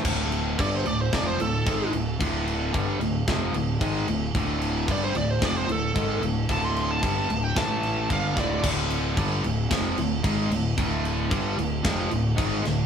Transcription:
<<
  \new Staff \with { instrumentName = "Lead electric guitar" } { \time 4/4 \key d \minor \tempo 4 = 112 r4 d''16 c''16 d''16 c''16 d''16 c''16 a'4 r8 | r1 | r4 d''16 c''16 d''16 c''16 d''16 c''16 a'4 r8 | a''16 c'''8 a''4 g''16 a''4 f''8 d''8 |
r1 | r1 | }
  \new Staff \with { instrumentName = "Distorted electric guitar" } { \clef bass \time 4/4 \key d \minor <d, a, d>4 <g, d g>8 <d, a,>8 <f, c f>8 <d, a,>8 <gis, ees gis>8 <d, a,>8 | <d, a, d>4 <g, d g>8 <d, a,>8 <f, c f>8 <d, a,>8 <gis, ees gis>8 <d, a,>8 | <d, a, d>4 <g, d g>8 <d, a,>8 <f, c f>8 <d, a,>8 <gis, ees gis>8 <d, a,>8 | <d, a, d>4 <g, d g>8 <d, a,>8 <a, e a>4 <g, d g>8 <d, a, d>8 |
<d, a, d>4 <g, d g>8 <d, a,>8 <f, c f>8 <d, a,>8 <gis, ees gis>8 <d, a,>8 | <d, a, d>4 <g, d g>8 <d, a,>8 <f, c f>8 <d, a,>8 <gis, ees gis>8 <d, a,>8 | }
  \new Staff \with { instrumentName = "Picked electric bass" } { \clef bass \time 4/4 \key d \minor d,,4 g,,8 d,,8 f,,8 d,,8 gis,,8 d,,8 | d,,4 g,,8 d,,8 f,,8 d,,8 gis,,8 d,,8 | d,,4 g,,8 d,,8 f,,8 d,,8 gis,,8 d,,8 | d,,4 g,,8 d,,8 a,,4 g,,8 d,,8 |
d,,4 g,,8 d,,8 f,,8 d,,8 gis,,8 d,,8 | d,,4 g,,8 d,,8 f,,8 d,,8 gis,,8 d,,8 | }
  \new DrumStaff \with { instrumentName = "Drums" } \drummode { \time 4/4 <cymc bd>8 cymc8 <cymc bd>8 cymc8 <cymc bd sn>8 cymc8 <cymc bd>8 cymc8 | <cymc bd>8 cymc8 <cymc bd>8 cymc8 <cymc bd sn>8 cymc8 <cymc bd>8 cymc8 | <cymc bd>8 cymc8 <cymc bd>8 cymc8 <cymc bd sn>8 cymc8 <cymc bd>8 cymc8 | <cymc bd>8 cymc8 <cymc bd>8 cymc8 <cymc bd sn>8 cymc8 <cymc bd>8 <cymc bd sn>8 |
<cymc bd>8 cymc8 <cymc bd>8 cymc8 <cymc bd sn>8 cymc8 <cymc bd>8 cymc8 | <cymc bd>8 cymc8 <cymc bd>8 cymc8 <cymc bd sn>8 cymc8 <cymc bd>8 <cymc sn>8 | }
>>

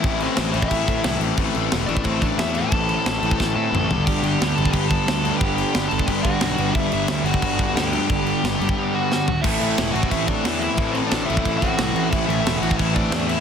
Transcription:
<<
  \new Staff \with { instrumentName = "Lead electric guitar" } { \time 4/4 \key a \dorian \tempo 4 = 179 <e' e''>8 <c' c''>4 <e' e''>2 r8 | r4. <d' d''>8 <c' c''>8 <d' d''>8 <e' e''>8 <a' a''>8~ | <a' a''>2~ <a' a''>8 <a' a''>4. | <g' g''>8 <g' g''>4 <a' a''>8 <g' g''>8 <a' a''>4. |
<g' g''>8 <g' g''>4 <a' a''>8 <g' g''>8 <fis' fis''>4. | <e' e''>8 <e' e''>4 <fis' fis''>4. <g' g''>4 | <g' g''>2~ <g' g''>8 <fis' fis''>4. | <e' e''>8 <e' e''>4 <fis' fis''>8 <e' e''>8 <d' d''>4 <e' e''>8~ |
<e' e''>8 <c' c''>8 <d' d''>8 <e' e''>4 <fis' fis''>4. | <e' e''>8 <e' e''>4 <fis' fis''>8 <e' e''>8 <d' d''>4 <e' e''>8 | }
  \new Staff \with { instrumentName = "Overdriven electric guitar" } { \time 4/4 \key a \dorian <a, e a c' e'>2~ <a, e a c' e'>8 <a, e a c' e'>8 <a, e a c' e'>4 | <a, e a c' e'>2~ <a, e a c' e'>8 <a, e a c' e'>8 <a, e a c' e'>4 | <a, e a c' e'>2~ <a, e a c' e'>8 <a, e a c' e'>8 <a, e a c' e'>8 <g, d g b d'>8~ | <g, d g b d'>2 <g, d g b d'>8 <g, d g b d'>4 <g, d g b d'>8~ |
<g, d g b d'>2 <g, d g b d'>8 <g, d g b d'>4 <g, d g b d'>8~ | <g, d g b d'>2 <g, d g b d'>8 <g, d g b d'>4 <g, d g b d'>8~ | <g, d g b d'>2 <g, d g b d'>8 <g, d g b d'>4 r8 | <a, e a c' e'>2~ <a, e a c' e'>8 <a, e a c' e'>8 <a, e a c' e'>4 |
<a, e a c' e'>2~ <a, e a c' e'>8 <a, e a c' e'>8 <a, e a c' e'>4 | <a, e a c' e'>2~ <a, e a c' e'>8 <a, e a c' e'>8 <a, e a c' e'>4 | }
  \new Staff \with { instrumentName = "Distorted electric guitar" } { \clef bass \time 4/4 \key a \dorian <a, e a>4. <a, e a>2~ <a, e a>8 | <a, e a>4. <a, e a>2~ <a, e a>8 | <a, e a>4. <a, e a>2 <g, d g>8~ | <g, d g>4 <g, d g>2~ <g, d g>8 <g, d g>8~ |
<g, d g>4 <g, d g>2~ <g, d g>8 <g, d g>8~ | <g, d g>4 <g, d g>2~ <g, d g>8 <g, d g>8~ | <g, d g>4 <g, d g>2~ <g, d g>8 r8 | <a, e a>4. <a, e a>2~ <a, e a>8 |
<a, e a>4. <a, e a>2~ <a, e a>8 | <a, e a>4. <a, e a>2~ <a, e a>8 | }
  \new Staff \with { instrumentName = "Overdriven electric guitar" } { \clef bass \time 4/4 \key a \dorian r1 | r1 | r1 | <g, d g>4. <g, d g>4. <g, d g>4 |
<g, d g>4. <g, d g>4. <g, d g>4 | <g, d g>4. <g, d g>4. <g, d g>4 | <g, d g>4. <g, d g>4. <g, d g>4 | <a, e a>4. <a, e a>4. <a, e a>4 |
<a, e a>4. <a, e a>4. <a, e a>4 | <a, e a>4. <a, e a>4. <a, e a>4 | }
  \new Staff \with { instrumentName = "Picked electric bass" } { \clef bass \time 4/4 \key a \dorian a,,4 a,,8 a,,8 a,,8 a,8 c,8 a,,8 | a,,8 a,,8 e,,8 a,,8 a,,4 e,4 | a,,4 a,,8 a,,8 a,,8 a,8 a,,8 g,,8 | g,,8 g,,8 d,8 g,,8 g,,4 d,4 |
g,,4 g,,8 g,,8 g,,8 g,8 b,,8 g,,8 | g,,8 g,,8 d,8 g,,8 g,,4 d,4 | g,,4 g,,8 g,,8 r2 | a,,8 a,,8 e,,8 a,,8 a,,4 e,4 |
a,,4 a,,8 a,,8 a,,8 a,8 c,8 a,,8 | a,,8 a,,8 e,,8 a,,8 a,,4 e,4 | }
  \new DrumStaff \with { instrumentName = "Drums" } \drummode { \time 4/4 <cymc bd>8 cymc8 <cymc sn>8 cymc16 bd16 <cymc bd>8 <cymc bd>8 <cymc sn>8 cymc8 | <cymc bd>8 cymc8 <cymc sn>8 cymc16 bd16 <cymc bd>8 <cymc bd>8 <cymc sn>8 cymc8 | <cymc bd>8 cymc8 <cymc sn>8 cymc16 bd16 <bd sn>4 toml8 tomfh8 | <cymc bd>8 cymc8 <cymc sn>8 cymc16 bd16 <cymc bd>8 <cymc bd>8 <cymc sn>8 cymc8 |
<cymc bd>8 cymc8 <cymc sn>8 cymc16 bd16 <cymc bd>8 <cymc bd>8 <cymc sn>8 cymc8 | <cymc bd>8 cymc8 <cymc sn>8 cymc16 bd16 <cymc bd>8 <cymc bd>8 <cymc sn>8 cymc8 | <cymc bd>8 cymc8 <cymc sn>8 cymc16 bd16 r4 sn8 tomfh8 | <cymc bd>8 cymc8 <cymc sn>8 cymc16 bd16 <cymc bd>8 <cymc bd>8 <cymc sn>8 cymc8 |
<cymc bd>8 cymc8 <cymc sn>8 cymc16 bd16 <cymc bd>8 <cymc bd>8 <cymc sn>8 cymc8 | <cymc bd>8 cymc8 <cymc sn>8 cymc16 bd16 <cymc bd>8 <cymc bd>8 <cymc sn>8 cymc8 | }
>>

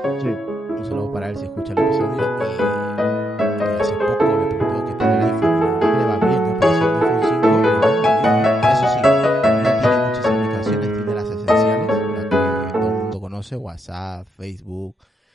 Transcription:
<<
  \new Staff \with { instrumentName = "Grand piano" } { \time 2/4 \key cis \minor \tempo 4 = 74 cis''4 r4 | <e' a'>16 <e' gis'>16 <gis' b'>16 <a' cis''>16 <gis' b'>8 <b' dis''>8 | <cis'' e''>16 <bis' dis''>16 <a' cis''>16 <gis' bis'>16 <e' a'>8 <e' gis'>8 | <cis' fis'>16 <cis' e'>16 <e' gis'>16 <fis' a'>16 <e' gis'>8 <fis' a'>8 |
<gis' cis''>16 <gis' b'>16 <fis' a'>16 <e' gis'>16 <e' a'>16 <gis' b'>16 <a' cis''>16 <e'' gis''>16 | \key fis \dorian <dis'' fis''>16 <cis'' e''>16 <e'' gis''>16 <dis'' fis''>16 <cis'' e''>16 <b' dis''>16 <cis'' e''>16 <cis'' e''>16 | <b' dis''>8 <a' cis''>8 r4 | <a' dis''>8 <a' cis''>8 <gis' b'>8 <fis' a'>8 | }
  \new Staff \with { instrumentName = "Grand piano" } { \clef bass \time 2/4 \key cis \minor cis16 e'16 gis16 e'16 cis16 gis16 cis'16 e'16 | cis8 b,8 gis,8 a,8 | gis,8 gis8 cis8 b,8 | a,8 e8 a8 fis8 |
e8 e'8 a,8 a8 | \key fis \dorian a,8 b,8 cis8 a,8 | b,8 a,8 gis,8 gis8 | a,8 gis,8 fis,8 a,8 | }
>>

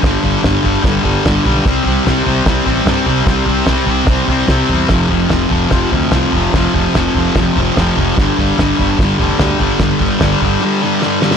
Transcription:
<<
  \new Staff \with { instrumentName = "Distorted electric guitar" } { \clef bass \time 4/4 \key f \lydian \tempo 4 = 147 <g, d g>8 <d g>8 <g, d g>8 <d g>8 <g, d g>8 <g, d g>8 <g, d g>8 <d g>8 | <c g c'>8 <g c'>8 <c g c'>8 <g c'>8 <c g c'>8 <c g c'>8 <c g c'>8 <g c'>8 | <c g c'>8 <g c'>8 <c g c'>8 <g c'>8 <c g c'>8 <c g c'>8 <c g c'>8 <g c'>8 | <f, c f>8 <c f>8 <f, c f>8 <c f>8 <f, c f>8 <f, c f>8 <f, c f>8 <c f>8 |
<f, c f>8 <c f>8 <f, c f>8 <c f>8 <f, c f>8 <f, c f>8 <f, c f>8 <c f>8 | <g, d g>8 <d g>8 <g, d g>8 <d g>8 <g, d g>8 <g, d g>8 <g, d g>8 <d g>8 | <g, d g>8 <d g>8 <g, d g>8 <d g>8 <g, d g>8 <g, d g>8 <g, d g>8 <d g>8 | }
  \new Staff \with { instrumentName = "Fingered electric bass" } { \clef bass \time 4/4 \key f \lydian g,,8 g,,8 g,,8 g,,8 g,,8 g,,8 g,,8 b,,8 | c,8 c,8 c,8 c,8 c,8 a,,8 g,8 c,8 | c,8 c,8 c,8 c,8 c,8 c,8 c,8 e,8 | f,,8 f,,8 f,,8 f,,8 f,,8 d,8 c,8 f,,8 |
f,,8 f,,8 f,,8 f,,8 f,,8 f,,8 f,,8 f,,8 | g,,8 g,,8 g,,8 g,,8 g,,8 f,,8 d,8 g,,8 | g,,8 g,,8 g,,8 g,,8 r2 | }
  \new DrumStaff \with { instrumentName = "Drums" } \drummode { \time 4/4 <bd sn tomfh>8 tomfh8 <sn tomfh>8 tomfh8 <bd sn tomfh>8 tomfh8 <sn tomfh>8 tomfh8 | <bd sn tomfh>8 tomfh8 <sn tomfh>8 tomfh8 <bd sn tomfh>8 tomfh8 <sn tomfh>8 tomfh8 | <bd sn tomfh>8 tomfh8 <sn tomfh>8 tomfh8 <bd sn tomfh>8 tomfh8 <sn tomfh>8 tomfh8 | <bd sn tomfh>8 tomfh8 <sn tomfh>8 tomfh8 <bd sn tomfh>8 tomfh8 <sn tomfh>8 tomfh8 |
<bd sn tomfh>8 tomfh8 <sn tomfh>8 tomfh8 <bd sn tomfh>8 tomfh8 <sn tomfh>8 tomfh8 | <bd sn tomfh>8 tomfh8 <sn tomfh>8 tomfh8 <bd sn tomfh>8 tomfh8 <sn tomfh>8 tomfh8 | <bd sn tomfh>8 tomfh8 <sn tomfh>8 tomfh8 r4 sn8 sn16 sn16 | }
>>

